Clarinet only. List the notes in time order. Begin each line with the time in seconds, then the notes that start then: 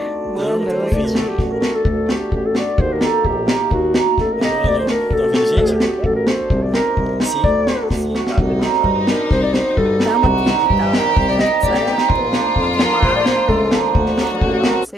Already playing: D5
0.47 A4
0.59 A#4
0.69 C5
0.93 D5
1.05 A#4
1.16 A4
1.28 G4
1.41 F#4
1.51 A#4
1.75 A4
2.11 G4
2.35 G4
2.46 A4
2.58 D5
2.80 C5
2.93 A#4
3.04 A4
3.26 G4
3.50 G4
3.73 F#4
4.20 A4
4.32 A#4
4.44 D#5
4.68 D5
4.79 C5
4.90 A#4
5.13 A4
5.36 A4
5.58 G4
6.05 A4
6.16 A#4
6.28 C5
6.62 D5
6.74 A#4
7.44 D5
9.07 A#4
9.32 C5
9.43 D5
9.54 C5
9.78 A4
10.95 A#4
11.17 C5
11.29 D5
11.40 D#5
11.63 D5
12.82 A#4
13.04 C5
13.16 D5
13.26 C5
13.49 A4
14.63 A#4